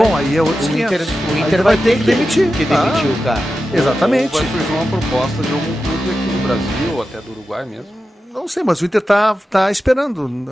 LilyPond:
<<
  \new Staff \with { instrumentName = "Tonewheel organ" } { \time 4/4 \key c \mixolydian \tempo 4 = 145 <d' a' e''>1~ | <d' a' e''>1~ | <d' a' e''>1~ | <d' a' e''>2 <c' g' d''>2 |
<d' a' e''>8 r2. r8 | }
  \new Staff \with { instrumentName = "Distorted electric guitar" } { \clef bass \time 4/4 \key c \mixolydian <d, a, d>8 <d, a,>8 <c g c'>8 r4 <d, a, d>8 <e, b, e>8 <d, a,>8 | <d, a, d>8 <d, a,>8 <e, b, e>8 <d, a,>8 <d, a, d>4 <g, d g>8 <d, a,>8 | <d, a, d>8 <d, a,>8 <c g c'>8 r4 <d, a, d>8 <e, b, e>8 <d, a,>8 | <d, a, d>8 <d, a,>8 <e, b, e>8 <d, a,>8 <c g c'>2 |
<d, a, d>8 r2. r8 | }
  \new Staff \with { instrumentName = "Distorted electric guitar" } { \clef bass \time 4/4 \key c \mixolydian <d, a, d>8 <d, a,>8 <c g c'>8 r4 <d, a, d>8 <e, b, e>8 <d, a,>8 | <d, a, d>8 <d, a,>8 <e, b, e>8 <d, a,>8 <d, a, d>4 <g, d g>8 <d, a,>8 | <d, a, d>8 <d, a,>8 <c g c'>8 r4 <d, a, d>8 <e, b, e>8 <d, a,>8 | <d, a, d>8 <d, a,>8 <e, b, e>8 <d, a,>8 <c g c'>2 |
<d, a, d a f'>8 r2. r8 | }
  \new Staff \with { instrumentName = "Overdriven electric guitar" } { \clef bass \time 4/4 \key c \mixolydian <d, a, d>8 <d, a,>8 <c g c'>8 r4 <d, a, d>8 <e, b, e>8 <d, a,>8 | <d, a, d>8 <d, a,>8 <e, b, e>8 <d, a,>8 <d, a, d>4 <g, d g>8 <d, a,>8 | <d, a, d>8 <d, a,>8 <c g c'>8 r4 <d, a, d>8 <e, b, e>8 <d, a,>8 | <d, a, d>8 <d, a,>8 <e, b, e>8 <d, a,>8 <c g c'>2 |
<d, a, d>8 r2. r8 | }
  \new Staff \with { instrumentName = "Picked electric bass" } { \clef bass \time 4/4 \key c \mixolydian d,,8 d,,8 c,8 r4 d,,8 e,,8 d,,8 | d,,8 d,,8 e,,8 d,,8 d,,4 g,,8 d,,8 | d,,8 d,,8 c,8 r4 d,,8 e,,8 d,,8 | d,,8 d,,8 e,,8 d,,8 c,2 |
d,,8 r2. r8 | }
  \new DrumStaff \with { instrumentName = "Drums" } \drummode { \time 4/4 <bd cymr>8 cymr8 <cymr sn>8 cymr8 cymr8 <bd cymr>16 sn16 <cymr sn>8 cymr8 | <bd cymr>8 cymr8 <cymr sn>8 cymr8 <bd cymr>8 cymr8 <cymr sn>8 cymr8 | <bd cymr>8 cymr8 <cymr sn>8 cymr8 cymr8 <bd cymr>16 sn16 <cymr sn>8 cymr8 | <bd cymr>8 cymr8 <cymr sn>8 cymr8 <bd cymr>8 cymr8 sn16 tommh16 toml16 tomfh16 |
<hho bd sn>4 r4 r4 r4 | }
>>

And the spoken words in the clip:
bom, aí é outros o Inter, 500. o Aí Inter ele vai, ter que demitir, que, demitir Ah. o cara. Ou- Exatamente. Ou vai surgir uma proposta de algum clube aqui do Brasil, ou até do Uruguai mesmo. Não sei, mas o Inter tá, tá esperando